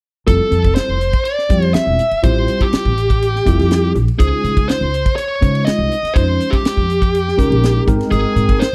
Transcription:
0.27 0.38 F1 medium
0.27 0.96 G3 medium
0.27 0.96 C4 soft
0.27 0.96 E4 medium
0.27 0.97 F4 soft
0.27 0.75 A4 medium
0.27 0.97 A4 medium
0.27 kick medium
0.27 hi-hat pedal medium
0.27 ride medium
0.51 0.62 F2 medium
0.51 hi-hat pedal medium
0.51 ride soft
0.64 0.75 F1 medium
0.64 kick medium
0.64 ride medium
0.75 1.26 C5 medium
0.75 snare medium
0.75 hi-hat pedal medium
0.75 ride medium
0.89 1.10 F1 medium
1.01 hi-hat pedal medium
1.01 ride medium
1.13 kick medium
1.13 ride medium
1.24 1.74 D5 medium
1.24 hi-hat pedal medium
1.24 ride medium
1.39 snare soft
1.49 1.71 F2 medium
1.49 2.01 G3 medium
1.49 2.02 C4 medium
1.49 2.02 E4 medium
1.49 2.02 F4 medium
1.49 2.02 G4 medium
1.49 kick medium
1.49 hi-hat pedal medium
1.49 ride medium
1.62 ride medium
1.74 2.20 E5 medium
1.74 muted upright bass stroke soft
1.74 snare loud
1.74 hi-hat pedal medium
1.74 ride medium
1.87 1.97 E1 medium
1.99 hi-hat pedal medium
1.99 ride medium
2.11 muted upright bass stroke soft
2.11 ride medium
2.22 2.45 A1 medium
2.22 2.92 G3 medium
2.22 2.92 C4 medium
2.22 2.92 E4 medium
2.22 2.92 F4 medium
2.22 2.93 G4 medium
2.22 2.62 C5 medium
2.22 kick medium
2.22 hi-hat pedal medium
2.22 ride medium
2.48 hi-hat pedal medium
2.48 ride medium
2.61 3.92 G4 medium
2.61 kick medium
2.61 ride soft
2.73 muted upright bass stroke soft
2.73 snare loud
2.73 hi-hat pedal medium
2.73 ride medium
2.85 3.38 A1 medium
2.85 kick medium
2.98 hi-hat pedal medium
2.98 ride soft
3.10 kick medium
3.10 ride soft
3.22 hi-hat pedal medium
3.22 ride medium
3.36 snare soft
3.45 3.57 F1 medium
3.45 3.97 G3 medium
3.45 3.98 C4 medium
3.45 3.98 E4 medium
3.45 3.98 F4 medium
3.45 3.98 A4 medium
3.45 kick medium
3.45 hi-hat pedal medium
3.45 ride soft
3.59 3.90 F2 medium
3.59 snare soft
3.59 ride soft
3.71 snare medium
3.71 hi-hat pedal medium
3.71 ride medium
3.95 4.06 A#1 medium
3.95 hi-hat pedal medium
3.95 ride soft
4.08 ride soft
4.18 4.31 C#2 medium
4.18 4.88 G#3 medium
4.18 4.88 C#4 medium
4.18 4.88 D#4 medium
4.18 4.88 F4 medium
4.18 4.70 G#4 medium
4.18 4.88 C5 medium
4.18 kick medium
4.18 hi-hat pedal medium
4.18 ride medium
4.44 4.55 C#3 medium
4.44 hi-hat pedal medium
4.44 ride medium
4.57 4.67 C#2 medium
4.57 kick medium
4.57 ride soft
4.68 5.16 C5 medium
4.68 snare loud
4.68 hi-hat pedal medium
4.68 ride medium
4.81 5.02 C#2 medium
4.94 hi-hat pedal medium
4.94 ride medium
5.06 kick medium
5.06 ride medium
5.16 5.67 C#5 medium
5.16 hi-hat pedal medium
5.16 ride medium
5.41 5.63 C#3 medium
5.41 5.93 G#3 medium
5.41 5.94 C#4 medium
5.41 5.94 D#4 medium
5.41 5.94 F4 medium
5.41 5.94 C5 medium
5.41 kick medium
5.41 hi-hat pedal medium
5.41 ride soft
5.55 ride medium
5.65 6.16 D#5 medium
5.65 muted upright bass stroke soft
5.65 snare medium
5.65 hi-hat pedal medium
5.65 ride medium
5.79 5.89 C2 medium
5.92 hi-hat pedal medium
5.92 ride medium
6.03 muted upright bass stroke soft
6.03 snare soft
6.03 ride medium
6.14 6.37 F2 medium
6.14 6.84 G#3 medium
6.14 6.84 C#4 medium
6.14 6.85 D#4 medium
6.14 6.85 F4 medium
6.14 6.53 C5 medium
6.14 6.85 C5 medium
6.14 kick medium
6.14 hi-hat pedal medium
6.14 ride medium
6.40 hi-hat pedal medium
6.40 ride medium
6.51 7.82 G4 medium
6.51 kick medium
6.51 ride medium
6.63 muted upright bass stroke soft
6.63 snare loud
6.63 hi-hat pedal medium
6.63 ride medium
6.77 7.30 F2 medium
6.77 kick medium
6.90 hi-hat pedal medium
6.90 ride soft
7.02 kick medium
7.02 ride medium
7.15 hi-hat pedal medium
7.15 ride medium
7.28 snare soft
7.37 7.49 C#2 medium
7.37 7.85 G#3 medium
7.37 7.87 C#4 medium
7.37 7.86 D#4 medium
7.37 7.87 F4 medium
7.37 7.87 A#4 medium
7.37 kick medium
7.37 hi-hat pedal medium
7.37 ride soft
7.50 7.82 A#1 medium
7.50 ride soft
7.63 snare medium
7.63 hi-hat pedal medium
7.63 ride medium
7.86 7.98 G#1 medium
7.86 8.65 G#3 medium
7.86 8.66 C4 medium
7.86 8.66 D#4 medium
7.86 8.66 A#4 medium
7.86 8.66 G5 medium
7.86 kick medium
7.86 hi-hat pedal medium
7.86 ride soft
8.01 snare soft
8.01 ride medium
8.11 8.22 G#1 medium
8.11 8.62 G#4 medium
8.11 hi-hat pedal medium
8.11 ride medium
8.36 8.47 G#2 medium
8.36 hi-hat pedal medium
8.36 ride soft
8.49 8.59 G#1 medium
8.49 kick medium
8.49 ride soft
8.59 8.75 C5 medium
8.59 snare loud
8.59 hi-hat pedal medium
8.59 ride medium

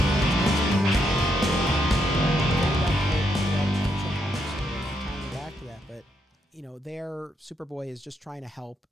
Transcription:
0.00 0.15 D2 medium
0.00 0.20 G2 loud
0.00 0.21 D3 loud
0.00 0.22 G3 medium
0.22 0.40 A#1 medium
0.22 0.71 G2 medium
0.22 0.70 D3 medium
0.22 0.69 G3 loud
0.22 kick medium
0.22 crash medium
0.46 0.64 D2 medium
0.46 snare loud
0.46 crash medium
0.71 0.88 G2 loud
0.71 crash medium
0.94 1.12 F1 medium
0.94 1.65 F2 medium
0.94 1.66 C3 medium
0.94 1.66 F3 loud
0.94 kick loud
0.94 crash medium
1.18 1.37 F1 medium
1.18 crash medium
1.42 1.61 F1 loud
1.42 snare loud
1.42 crash loud
1.67 1.85 D2 loud
1.67 2.38 F2 medium
1.67 2.39 C3 medium
1.67 2.38 F3 medium
1.67 crash medium
1.91 2.08 F1 medium
1.91 kick loud
1.91 snare medium
2.15 2.33 F1 loud
2.15 high tom medium
2.39 2.58 F1 medium
2.39 2.87 F2 medium
2.39 2.87 C3 medium
2.39 2.88 F3 loud
2.39 mid tom medium
2.51 mid tom medium
2.63 2.82 D2 loud
2.63 floor tom loud
2.75 floor tom loud
2.87 3.31 G1 medium
2.87 4.09 G2 medium
2.87 4.10 D3 medium
2.87 kick medium
2.87 open hi-hat soft
2.92 4.10 G3 medium
3.12 kick medium
3.35 3.59 G1 medium
3.35 snare loud
3.35 open hi-hat soft
3.62 3.83 G1 medium
3.73 snare soft
3.84 4.07 G1 medium
3.84 kick loud
3.84 open hi-hat soft
4.10 4.32 G1 medium
4.10 4.35 G2 medium
4.10 4.34 D3 medium
4.10 4.38 G3 medium
4.34 4.57 D2 medium
4.34 4.59 G2 medium
4.34 4.59 D3 medium
4.34 snare medium
4.34 open hi-hat soft
4.38 4.60 G3 medium
4.59 4.81 C2 medium
4.59 5.81 C3 medium
4.59 5.81 G3 medium
4.59 5.82 C4 medium
4.59 kick medium
4.82 5.06 C2 medium
4.82 open hi-hat soft
5.08 5.30 C2 medium
5.08 kick medium
5.20 snare soft
5.32 5.55 C2 medium
5.32 snare loud
5.32 open hi-hat soft
5.57 5.79 C2 medium
5.57 kick medium
5.70 snare soft
5.82 6.04 C2 medium
5.82 6.05 C3 medium
5.82 6.06 G3 medium
5.82 6.05 C4 medium
5.82 kick medium
5.82 open hi-hat soft
6.07 6.30 C2 medium
6.07 6.56 C3 medium
6.07 6.55 G3 medium
6.07 6.54 C4 medium
6.32 6.53 E2 medium
6.32 snare medium
6.44 high tom soft
6.56 6.79 C2 medium
6.56 mid tom medium
6.68 floor tom medium

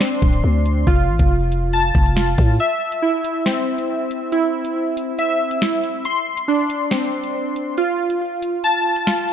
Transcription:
0.00 0.87 C4 medium
0.00 0.87 D4 loud
0.00 0.87 C6 loud
0.00 finger snap loud
0.00 snare loud
0.00 closed hi-hat medium
0.22 0.43 D1 loud
0.22 kick loud
0.33 closed hi-hat medium
0.44 0.85 D2 loud
0.66 closed hi-hat medium
0.87 1.10 F1 loud
0.87 2.15 F4 loud
0.87 kick loud
0.87 closed hi-hat medium
1.09 1.19 A1 loud
1.19 1.92 F1 loud
1.19 kick medium
1.19 closed hi-hat medium
1.52 closed hi-hat medium
1.73 2.60 A5 loud
1.73 closed hi-hat medium
1.95 2.36 F1 loud
1.95 kick loud
2.06 closed hi-hat medium
2.16 2.59 F4 medium
2.16 finger snap medium
2.16 snare loud
2.27 closed hi-hat medium
2.38 2.59 A2 loud
2.38 kick medium
2.38 closed hi-hat medium
2.38 open hi-hat medium
2.60 5.17 E5 loud
2.60 closed hi-hat medium
2.92 closed hi-hat medium
3.02 4.31 E4 medium
3.25 closed hi-hat medium
3.46 6.05 C4 loud
3.46 finger snap loud
3.46 snare loud
3.46 closed hi-hat medium
3.78 closed hi-hat medium
4.11 closed hi-hat medium
4.32 5.61 E4 loud
4.32 closed hi-hat medium
4.65 closed hi-hat medium
4.97 closed hi-hat medium
5.19 6.05 E5 loud
5.19 closed hi-hat medium
5.51 closed hi-hat medium
5.62 6.05 E4 medium
5.62 finger snap medium
5.62 snare loud
5.73 closed hi-hat medium
5.84 closed hi-hat medium
6.05 7.78 C6 loud
6.05 closed hi-hat medium
6.37 closed hi-hat medium
6.48 7.78 D4 loud
6.70 closed hi-hat medium
6.91 7.78 C4 medium
6.91 finger snap loud
6.91 snare loud
6.91 closed hi-hat medium
7.24 closed hi-hat medium
7.56 closed hi-hat medium
7.78 9.05 F4 loud
7.78 closed hi-hat medium
8.10 closed hi-hat medium
8.42 closed hi-hat medium
8.64 9.32 A5 loud
8.64 closed hi-hat medium
8.96 closed hi-hat medium
9.07 9.32 F4 medium
9.07 finger snap medium
9.07 snare loud
9.18 closed hi-hat medium
9.29 closed hi-hat medium
9.29 open hi-hat medium

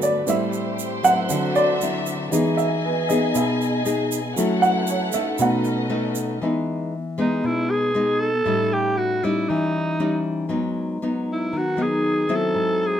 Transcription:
0.00 0.29 G2 soft
0.00 0.25 D3 medium
0.00 0.29 F#3 soft
0.00 1.26 A3 medium
0.00 0.24 B3 medium
0.00 0.29 B3 soft
0.00 0.24 F#4 medium
0.00 0.25 F#4 medium
0.00 0.24 A4 medium
0.00 0.25 B4 medium
0.00 0.28 B4 soft
0.00 0.03 D5 medium
0.00 0.27 D5 medium
0.00 0.28 F#5 medium
0.00 shaker medium
0.26 0.61 A2 soft
0.26 1.27 A2 medium
0.26 0.61 G3 soft
0.26 1.00 G3 medium
0.26 0.61 C4 soft
0.26 1.00 C4 medium
0.26 1.00 E4 medium
0.26 1.28 G4 medium
0.26 2.29 C5 medium
0.26 1.01 E5 medium
0.26 shaker medium
0.53 shaker soft
0.79 shaker medium
1.03 1.76 F#3 medium
1.03 1.77 C4 medium
1.03 1.77 E4 medium
1.03 1.52 F#5 medium
1.03 shaker medium
1.29 2.02 D3 soft
1.29 2.29 D3 medium
1.29 2.03 F#3 soft
1.29 2.03 C4 soft
1.29 2.31 D4 medium
1.29 2.31 F#4 medium
1.29 2.32 E5 medium
1.29 shaker medium
1.55 2.03 D5 medium
1.55 shaker soft
1.81 2.28 F#3 medium
1.81 2.29 C4 medium
1.81 2.29 E4 medium
1.81 shaker medium
2.06 shaker medium
2.31 3.04 E3 soft
2.31 3.32 E3 medium
2.31 3.05 G#3 soft
2.31 2.83 B3 soft
2.31 3.05 D#4 soft
2.31 2.83 D#4 medium
2.31 2.83 G#4 medium
2.31 4.35 G#4 medium
2.31 4.35 D#5 medium
2.31 4.35 G#5 medium
2.31 shaker medium
2.57 2.82 E5 medium
2.57 shaker soft
2.85 3.09 B4 soft
3.09 3.82 B3 medium
3.09 3.82 D#4 medium
3.09 3.82 G#4 medium
3.09 3.34 D#5 medium
3.09 shaker medium
3.35 4.34 B2 medium
3.35 3.60 E5 medium
3.35 shaker medium
3.61 shaker soft
3.85 4.18 B3 medium
3.85 4.18 D#4 medium
3.85 4.19 G#4 medium
3.85 shaker medium
4.12 shaker medium
4.35 4.70 F#3 soft
4.35 5.14 F#3 medium
4.35 4.70 A3 soft
4.35 5.10 C#4 medium
4.35 5.37 E4 medium
4.35 4.71 E4 soft
4.35 5.10 E4 medium
4.35 6.38 A4 medium
4.35 5.10 A4 medium
4.35 5.37 F#5 medium
4.35 shaker medium
4.62 4.87 F#5 medium
4.62 shaker soft
4.87 5.14 C#5 medium
4.87 shaker medium
5.12 5.86 A3 medium
5.12 5.87 C#4 medium
5.12 5.87 D#4 medium
5.12 5.38 E5 medium
5.12 shaker medium
5.38 6.39 B2 medium
5.38 5.73 B2 soft
5.38 5.73 A3 soft
5.38 6.41 C#4 medium
5.38 5.73 D#4 soft
5.38 6.41 B4 medium
5.38 6.41 D#5 medium
5.38 5.56 F#5 medium
5.38 shaker medium
5.64 shaker soft
5.90 6.37 A3 medium
5.90 6.37 C#4 medium
5.90 6.37 D#4 medium
6.15 shaker medium
6.42 7.41 E3 medium
6.42 6.92 G#3 soft
6.42 6.93 B3 soft
6.42 6.93 D#4 medium
7.18 7.91 G#3 medium
7.18 7.91 B3 medium
7.18 7.91 D#4 medium
7.18 7.48 D#4 medium
7.44 8.43 B2 medium
7.44 7.72 E4 loud
7.70 8.22 G#4 medium
7.95 8.28 G#3 medium
7.95 8.28 B3 medium
7.95 8.28 D#4 medium
8.20 8.75 A4 loud
8.45 9.46 A2 medium
8.45 9.18 G3 soft
8.45 9.19 C#4 soft
8.45 9.19 D#4 medium
8.73 8.99 G4 medium
8.97 9.26 F#4 medium
9.24 9.96 G3 medium
9.24 9.96 C#4 medium
9.24 9.96 D#4 medium
9.24 9.50 E4 medium
9.49 10.49 E3 medium
9.49 10.25 D#4 medium
10.00 10.47 G3 medium
10.00 10.47 C#4 medium
10.00 10.47 D#4 medium
10.49 11.49 G#2 medium
10.49 10.97 F#3 medium
10.49 10.97 B3 soft
10.49 10.97 D#4 medium
11.02 11.75 F#3 medium
11.02 11.75 B3 soft
11.02 11.75 D#4 medium
11.33 11.59 E4 medium
11.53 12.53 D#3 medium
11.57 11.83 F#4 loud
11.77 12.25 F#3 medium
11.77 12.25 B3 medium
11.77 12.25 D#4 medium
11.82 12.37 G#4 loud
12.29 12.99 F#3 medium
12.29 12.99 C4 medium
12.29 12.99 E4 medium
12.35 12.88 A4 loud
12.54 12.99 G#2 medium
12.86 12.99 G#4 loud

